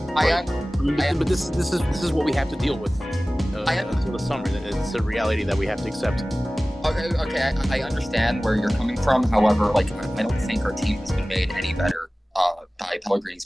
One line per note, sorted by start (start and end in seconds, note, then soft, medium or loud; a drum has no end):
0.07 0.44 F3 medium
0.07 0.44 B3 medium
0.07 0.44 C#4 medium
0.07 0.44 D#4 medium
0.07 0.45 A#5 loud
0.07 closed hi-hat soft
0.21 kick loud
0.21 snare loud
0.21 closed hi-hat medium
0.35 closed hi-hat soft
0.47 0.59 B1 loud
0.47 0.59 F3 loud
0.47 0.59 B3 medium
0.47 0.60 C#4 medium
0.47 0.61 C#4 medium
0.47 0.60 D#4 medium
0.47 0.61 F4 medium
0.47 0.60 G#4 loud
0.47 0.61 A#4 medium
0.47 open hi-hat loud
0.61 closed hi-hat soft
0.61 high conga medium
0.74 muted clean electric guitar stroke soft
0.74 kick loud
0.74 closed hi-hat medium
0.87 0.99 F3 medium
0.87 0.99 B3 medium
0.87 0.99 C#4 medium
0.87 1.07 C#4 medium
0.87 0.99 D#4 medium
0.87 1.07 F4 medium
0.87 0.99 G#4 medium
0.87 1.07 B4 loud
0.87 closed hi-hat soft
1.00 1.12 F2 medium
1.00 open hi-hat loud
1.14 1.25 B1 medium
1.14 1.37 F3 medium
1.14 1.37 B3 medium
1.14 1.37 C#4 medium
1.14 1.38 D#4 medium
1.14 1.38 G#4 medium
1.14 snare soft
1.14 closed hi-hat soft
1.26 muted clean electric guitar stroke medium
1.26 kick loud
1.26 snare loud
1.26 closed hi-hat medium
1.26 high conga loud
1.40 1.77 F3 medium
1.40 1.77 B3 medium
1.40 1.77 C#4 medium
1.40 1.77 D#4 medium
1.40 1.77 G#4 loud
1.40 muted clean electric guitar stroke soft
1.40 closed hi-hat soft
1.40 low conga medium
1.53 1.65 C#2 medium
1.53 open hi-hat loud
1.53 low conga medium
1.67 open hi-hat medium
1.79 1.92 C#2 loud
1.79 2.17 F3 medium
1.79 2.17 B3 medium
1.79 1.94 C#4 loud
1.79 2.17 C#4 medium
1.79 2.17 D#4 medium
1.79 1.94 F4 loud
1.79 2.17 G#4 loud
1.79 1.94 B4 loud
1.79 kick loud
1.79 closed hi-hat medium
1.94 closed hi-hat soft
1.94 high conga medium
2.06 2.18 C#2 loud
2.06 muted clean electric guitar stroke soft
2.06 open hi-hat loud
2.19 2.56 F3 medium
2.19 2.56 B3 medium
2.19 2.56 C#4 medium
2.19 2.57 D#4 medium
2.19 2.57 A#5 loud
2.19 closed hi-hat soft
2.33 kick loud
2.33 snare loud
2.33 closed hi-hat medium
2.47 closed hi-hat soft
2.59 2.71 B1 loud
2.59 2.72 F3 medium
2.59 2.72 B3 medium
2.59 2.72 C#4 medium
2.59 2.74 C#4 medium
2.59 2.72 D#4 medium
2.59 2.74 F4 medium
2.59 2.72 G#4 loud
2.59 2.74 B4 medium
2.59 kick medium
2.59 open hi-hat loud
2.59 low conga medium
2.73 closed hi-hat soft
2.73 high conga medium
2.86 muted clean electric guitar stroke soft
2.86 kick loud
2.86 closed hi-hat medium
2.99 3.11 F3 medium
2.99 3.11 B3 medium
2.99 3.11 C#4 medium
2.99 3.20 C#4 loud
2.99 3.11 D#4 medium
2.99 3.20 F4 medium
2.99 3.11 G#4 medium
2.99 3.20 B4 loud
2.99 closed hi-hat soft
3.13 3.25 F2 medium
3.13 open hi-hat loud
3.26 3.37 B1 medium
3.26 3.38 F3 medium
3.26 3.38 B3 medium
3.26 3.38 C#4 medium
3.26 3.38 D#4 medium
3.26 3.38 G#4 medium
3.26 closed hi-hat soft
3.39 muted clean electric guitar stroke medium
3.39 kick loud
3.39 snare loud
3.39 closed hi-hat medium
3.39 high conga loud
3.53 3.64 F3 medium
3.53 3.64 B3 medium
3.53 3.65 C#4 medium
3.53 3.65 D#4 medium
3.53 3.65 G#4 medium
3.53 muted clean electric guitar stroke soft
3.53 closed hi-hat soft
3.53 low conga medium
3.66 3.78 B1 medium
3.66 4.09 B3 medium
3.66 4.09 D#4 medium
3.66 4.09 A#4 medium
3.66 open hi-hat loud
3.66 low conga medium
3.79 3.89 F#3 medium
3.79 3.89 B3 medium
3.79 3.89 C#4 medium
3.79 3.90 D#4 medium
3.79 3.90 A#4 loud
3.79 closed hi-hat soft
3.92 4.04 B1 loud
3.92 4.29 F#3 medium
3.92 4.30 B3 medium
3.92 4.30 C#4 medium
3.92 4.30 D#4 medium
3.92 4.30 A#4 loud
3.92 kick loud
3.92 closed hi-hat medium
4.06 closed hi-hat soft
4.06 high conga medium
4.19 4.31 B1 loud
4.19 muted clean electric guitar stroke soft
4.19 open hi-hat loud
4.32 4.69 F#3 medium
4.32 4.69 B3 medium
4.32 4.69 C#4 medium
4.32 4.69 D#4 medium
4.32 closed hi-hat soft
4.45 kick loud
4.45 snare loud
4.45 closed hi-hat medium
4.59 closed hi-hat soft
4.72 4.84 F#1 loud
4.72 4.84 F#3 loud
4.72 4.84 B3 medium
4.72 4.86 B3 medium
4.72 4.84 C#4 medium
4.72 4.85 D#4 medium
4.72 4.86 D#4 medium
4.72 4.86 A#4 medium
4.72 4.85 A#4 loud
4.72 open hi-hat loud
4.86 closed hi-hat soft
4.86 high conga medium
4.98 muted clean electric guitar stroke soft
4.98 kick loud
4.98 closed hi-hat medium
5.12 5.24 F#3 medium
5.12 5.24 B3 medium
5.12 5.32 B3 loud
5.12 5.24 C#4 medium
5.12 5.24 D#4 medium
5.12 5.32 D#4 medium
5.12 5.32 A#4 loud
5.12 5.24 A#4 medium
5.12 closed hi-hat soft
5.25 5.37 D#2 medium
5.25 open hi-hat loud
5.39 5.50 F#1 medium
5.39 5.62 F#3 medium
5.39 5.62 B3 medium
5.39 5.62 C#4 medium
5.39 5.63 D#4 medium
5.39 5.63 A#4 medium
5.39 snare soft
5.39 closed hi-hat soft
5.51 muted clean electric guitar stroke medium
5.51 kick loud
5.51 snare loud
5.51 closed hi-hat medium
5.51 high conga loud
5.65 6.02 F#3 medium
5.65 6.02 B3 medium
5.65 6.02 C#4 medium
5.65 6.02 D#4 medium
5.65 6.02 A#4 loud
5.65 muted clean electric guitar stroke soft
5.65 closed hi-hat soft
5.65 low conga medium
5.78 5.90 B1 medium
5.78 open hi-hat loud
5.78 low conga medium
5.92 open hi-hat medium
6.04 6.16 B1 loud
6.04 6.42 F#3 medium
6.04 6.19 B3 loud
6.04 6.42 B3 medium
6.04 6.42 C#4 medium
6.04 6.19 D#4 loud
6.04 6.42 D#4 medium
6.04 6.19 A#4 loud
6.04 6.42 A#4 loud
6.04 kick loud
6.04 closed hi-hat medium
6.18 closed hi-hat soft
6.18 high conga medium
6.31 6.43 B1 medium
6.31 muted clean electric guitar stroke soft
6.31 open hi-hat loud
6.45 6.81 F#3 medium
6.45 6.81 B3 medium
6.45 6.81 C#4 medium
6.45 6.82 D#4 medium
6.45 closed hi-hat soft
6.58 kick loud
6.58 snare loud
6.58 closed hi-hat medium
6.72 closed hi-hat soft
6.84 6.96 F#1 loud
6.84 6.97 F#3 loud
6.84 6.97 B3 medium
6.84 6.98 B3 medium
6.84 6.97 C#4 medium
6.84 6.98 D#4 medium
6.84 6.97 D#4 medium
6.84 6.98 A#4 medium
6.84 6.97 A#4 loud
6.84 kick medium
6.84 open hi-hat medium
6.98 closed hi-hat soft
6.98 high conga medium
7.11 muted clean electric guitar stroke soft
7.11 kick loud
7.11 closed hi-hat medium
7.25 7.36 F#3 medium
7.25 7.36 B3 medium
7.25 7.44 B3 medium
7.25 7.36 C#4 medium
7.25 7.45 D#4 medium
7.25 7.36 D#4 medium
7.25 7.45 A#4 loud
7.25 7.36 A#4 medium
7.25 closed hi-hat soft
7.37 7.49 D#2 medium
7.37 open hi-hat loud
7.51 7.62 F#1 medium
7.51 7.74 F#3 medium
7.51 7.75 B3 medium
7.51 7.75 C#4 medium
7.51 7.75 D#4 medium
7.51 7.75 A#4 medium
7.51 closed hi-hat soft
7.63 muted clean electric guitar stroke medium
7.63 kick loud
7.63 snare loud
7.63 closed hi-hat medium
7.63 high conga loud
7.77 8.14 F#3 medium
7.77 8.14 B3 medium
7.77 8.14 C#4 medium
7.77 8.14 D#4 medium
7.77 8.15 A#4 loud
7.77 muted clean electric guitar stroke soft
7.77 closed hi-hat soft
7.77 low conga medium
7.90 8.02 B1 medium
7.90 open hi-hat loud
7.90 low conga medium
8.05 closed hi-hat soft
8.16 8.29 B1 loud
8.16 8.54 F#3 medium
8.16 8.31 B3 loud
8.16 8.54 B3 medium
8.16 8.55 C#4 medium
8.16 8.31 D#4 medium
8.16 8.55 D#4 medium
8.16 8.31 A#4 loud
8.16 8.55 A#4 loud
8.16 kick loud
8.16 closed hi-hat medium
8.31 closed hi-hat soft
8.31 high conga medium
8.43 8.55 B1 loud
8.43 muted clean electric guitar stroke soft
8.43 open hi-hat loud
8.57 8.94 F#3 medium
8.57 8.94 B3 medium
8.57 8.94 C#4 medium
8.57 8.94 D#4 medium
8.57 closed hi-hat soft
8.70 kick loud
8.70 snare loud
8.70 closed hi-hat medium
8.84 closed hi-hat soft
8.96 9.09 F#1 loud
8.96 9.09 F#3 medium
8.96 9.11 B3 medium
8.96 9.09 B3 medium
8.96 9.09 C#4 medium
8.96 9.11 D#4 medium
8.96 9.09 D#4 medium
8.96 9.10 A#4 loud
8.96 9.11 B4 medium
8.96 open hi-hat loud
9.10 closed hi-hat soft
9.10 high conga medium
9.23 muted clean electric guitar stroke soft
9.23 kick loud
9.23 closed hi-hat medium
9.37 9.48 F#3 medium
9.37 9.57 B3 loud
9.37 9.49 B3 medium
9.37 9.49 C#4 medium
9.37 9.57 D#4 loud
9.37 9.49 D#4 medium
9.37 9.57 A#4 loud
9.37 9.49 A#4 medium
9.37 closed hi-hat soft
9.49 9.62 D#2 medium
9.49 open hi-hat loud
9.64 9.75 F#1 medium
9.64 9.87 F#3 medium
9.64 9.87 B3 medium
9.64 9.87 C#4 medium
9.64 9.88 D#4 medium
9.64 9.88 A#4 medium
9.64 snare soft
9.64 closed hi-hat soft
9.76 muted clean electric guitar stroke medium
9.76 kick loud
9.76 snare loud
9.76 closed hi-hat medium
9.76 high conga medium
9.90 10.26 F#3 medium
9.90 10.27 B3 medium
9.90 10.27 C#4 medium
9.90 10.27 D#4 medium
9.90 10.27 A#4 loud
9.90 muted clean electric guitar stroke soft
9.90 closed hi-hat soft
9.90 low conga medium
10.02 10.15 B1 medium
10.02 open hi-hat loud
10.02 low conga medium
10.17 open hi-hat medium
10.29 10.41 B1 loud
10.29 10.67 F#3 medium
10.29 10.43 B3 loud
10.29 10.67 B3 medium
10.29 10.67 C#4 medium
10.29 10.44 D#4 loud
10.29 10.67 D#4 medium
10.29 10.44 A#4 loud
10.29 10.67 A#4 loud
10.29 kick loud
10.29 closed hi-hat medium
10.43 closed hi-hat soft
10.43 high conga loud
10.56 10.68 B1 loud
10.56 muted clean electric guitar stroke soft
10.56 open hi-hat loud
10.70 11.06 F#3 medium
10.70 11.06 B3 medium
10.70 11.06 C#4 medium
10.70 11.07 D#4 medium
10.70 closed hi-hat soft
10.82 kick loud
10.82 snare loud
10.82 closed hi-hat medium
10.96 closed hi-hat soft
11.09 11.21 F#1 loud
11.09 11.21 F#3 loud
11.09 11.21 B3 medium
11.09 11.23 B3 medium
11.09 11.22 C#4 medium
11.09 11.23 D#4 medium
11.09 11.22 D#4 medium
11.09 11.23 A#4 loud
11.09 11.22 A#4 loud
11.09 kick medium
11.09 open hi-hat loud
11.09 low conga medium
11.23 closed hi-hat soft
11.23 high conga medium
11.35 muted clean electric guitar stroke soft
11.35 kick loud
11.35 closed hi-hat loud
11.35 swell medium
11.49 11.61 F#3 medium
11.49 11.69 B3 loud
11.49 11.61 B3 medium
11.49 11.61 C#4 medium
11.49 11.69 D#4 medium
11.49 11.61 D#4 medium
11.49 11.69 A#4 loud
11.49 11.61 A#4 medium
11.49 snare soft
11.49 closed hi-hat soft
11.62 11.74 D#2 medium
11.62 open hi-hat loud
11.76 11.87 F#1 medium
11.76 11.91 F#3 medium
11.76 11.91 B3 medium
11.76 11.91 C#4 medium
11.76 11.91 D#4 medium
11.76 11.91 A#4 medium
11.76 closed hi-hat soft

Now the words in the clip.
But, I, mean, but, but, this is this is this is what we have to deal with uh, until the summer. It's a reality that we have to accept. Okay, I understand where you're coming from. However, like I don't think our team has been made any better uh, by Pellegrini's